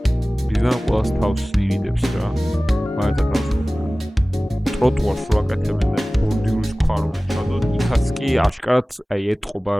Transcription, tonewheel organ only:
0.04 F3 A#3 D#4 G4
0.08 D#4
0.25 G3
0.54 F3 A#3 D#4 F4
1.03 F3 A#3 D#4 G4
1.37 D#4 A#4
1.69 F3 A#3 D#4 G4
1.87 D#4 G4
2.02 F3 A#3 D#4 G4
2.21 G4
2.36 A#4
2.54 D5
2.68 D#3 G#3 C#4 F#4 C#5
2.86 F5
3.01 F#5
3.17 D#3 G#3 C#4 G#4 D#5
3.37 C#5
3.53 A#4
3.67 D#3 G#3 C#4 F4 F#4
3.87 D#4
4.00 C#4 F#4
4.33 D#3 G#3 C#4 F#4
4.50 C#4 F4
4.65 D#3 G#3 C#4 G#4
5.17 F4
5.31 D#3 G#3 C#4 F#4 G#4
5.51 A#3
5.64 D#4
5.81 D#3 G#3 C#4 F4 F#4
5.99 F4
6.15 A#4
6.30 D#3 G#3 C#4 F#4
6.63 C#4 G#4
6.96 D#3 G#3 C#4 D#4 G#4
7.12 C#4 F4
7.29 D#3 G#3 C#4 F#4 G#4
7.48 A#3
7.63 D#4
7.80 F#4
7.94 D#3 G#3 C#4 F4 G4
8.45 D#3 G#3 C#4 D#4

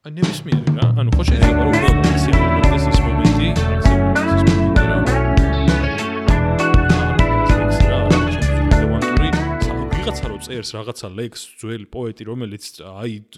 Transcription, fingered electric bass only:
1.43 D2
1.88 D2
2.33 E2
2.64 D2
2.94 C#2
3.25 A1
3.56 E1
3.86 F#1
4.31 F#1
4.77 A1
5.07 B1
5.38 C#2
6.28 E1
6.74 E1
7.19 A1
7.50 G#1
7.81 F#1
8.11 E1
8.42 C#2
8.71 D2
9.17 D2
9.62 B1
9.93 C#2
10.23 D2

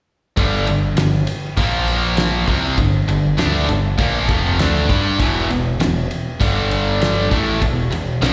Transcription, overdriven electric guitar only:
0.37 G2 D3 G3
0.67 G2 D3
0.97 G2 D3
1.57 A#2 F3 A#3
2.48 C3 G3 C4
2.77 G2 D3
3.08 G2 D3
3.37 D3 A3 D4
3.67 G2 D3
3.98 A#2 F3 A#3
4.28 F2 C3 F3
4.59 D3 A3 D4
4.89 G3 D4 G4
5.19 E2 B2 E3
5.49 E2 B2
5.80 E2 B2
6.40 G2 D3 G3
7.30 A2 E3 A3
7.61 E2 B2
7.91 E2 B2
8.21 A#2 F3 A#3

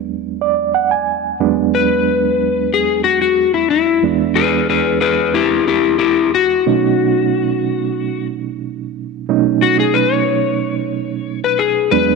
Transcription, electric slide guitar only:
1.75 B4
2.74 G#4
3.04 F#4
3.21 F#4
3.54 E4
3.70 E4
4.35 G#4 B4
4.70 G#4 B4
5.01 G#4 B4
5.34 E4 G4
5.68 E4 G4
5.99 E4 G4
6.35 F#4
9.62 F#4
9.80 G#4
9.94 B4
10.12 C#5
11.44 B4
11.59 G#4
11.91 B4

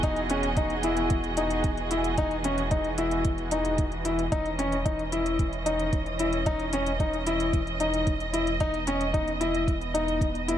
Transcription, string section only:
Already playing: E3 B3 F#4 G#4 D#5
4.32 C#4 D#5
8.60 B3

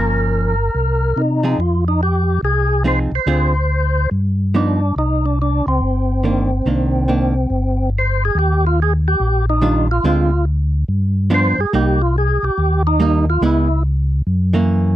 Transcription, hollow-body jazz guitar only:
Already playing: F3 A#3 C#4
1.43 F3 C4 D#4 G#4
2.84 F3 C4 D#4 G#4
3.27 D3 C4 F4 G#4
4.54 F3 B3 D#4
6.24 D#3 A#3 D4
6.66 D#3 A#3 D4
7.08 D#3 A#3 D4
9.62 D#3 G3 D4 F4
10.04 D3 G#3 C4 F4
11.30 F3 B3 D4
11.73 G3 A#3 D#4
13.00 G3 A#3 D#4
13.42 G#3 B3 E4
14.53 E3 A#3 C#4

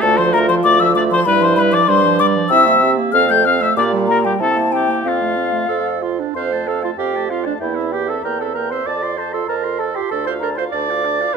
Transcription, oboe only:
0.01 A4
0.17 C5
0.33 A#4
0.48 C5
0.65 D5
0.81 E5
0.97 D5
1.13 C5
1.28 B4
1.44 C5
1.58 B4
1.74 D5
1.89 C5
2.20 D5
2.52 E5
3.14 F5
3.31 G5
3.46 F5
3.62 E5
3.78 D5
4.11 A#4
4.26 G4
4.42 A4
4.75 G4
5.07 F4
6.37 F5
6.52 A5
6.68 F5
6.83 A5
6.99 F5
7.15 A5
7.30 F5
7.45 A5
7.60 G5
7.75 E5
7.92 G5
8.08 E5
8.25 G5
8.42 E5
8.57 G5
8.72 E5
8.88 A5
9.03 C6
9.19 A5
9.33 C6
9.48 A5
9.64 C6
9.79 A5
9.95 C6
10.11 A5
10.27 F5
10.43 A5
10.58 F5
10.74 A5
10.90 F5
11.05 A5
11.21 F5

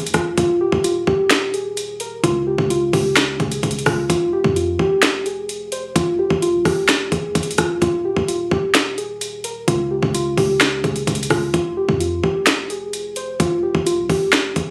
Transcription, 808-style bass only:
Already playing: F1
0.14 F1
0.38 D#1
0.72 D#1
1.07 D#1
2.24 C#2
2.58 C#2
2.93 C#2
3.40 C#2
3.63 C#2
3.86 C#2
4.10 F1
4.44 F2
4.79 F1
5.96 F1
6.30 F1
6.54 C2
6.65 F1
7.12 F1
7.35 F1
7.58 F1
7.82 D#1
8.17 D#1
8.51 D#1
9.68 C#2
10.03 C#2
10.38 C#2
10.84 C#2
11.07 C#2
11.30 C#2
11.54 F1
11.89 F2
12.24 F1
13.40 F1
13.75 F1
13.98 C2
14.10 F1
14.56 F1

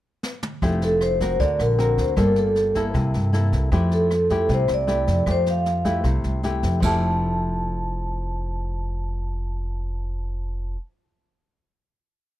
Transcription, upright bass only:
0.62 F1
1.40 D2
1.60 A#1
1.98 D2
2.17 G1
2.95 C2
3.14 G2
3.52 C2
3.72 F2
4.49 C2
4.70 C2
5.07 F2
5.27 F2
6.05 C2
6.24 C2
6.63 F2
6.82 F1

